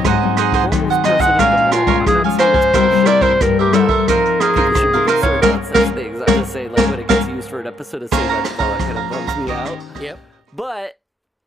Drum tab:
CC |----------------|----------------|----------------|x---------------|
RD |----------------|----------------|----------------|--xxx-xxx-xxx-xx|
HH |x-x-xxx-xxxxxxx-|x-xxx-x-xxxxxxx-|----------------|----------------|
SD |r-r-r-r-r-r-r-r-|r-r-r-r-r-r-r-r-|o-o--o--o-o-----|r-r-r--r-r-r--r-|
BD |o--oo--oo--oo--o|o--oo--oo--oo--o|o-o--o--o-o-----|o--oo--oo--oo--o|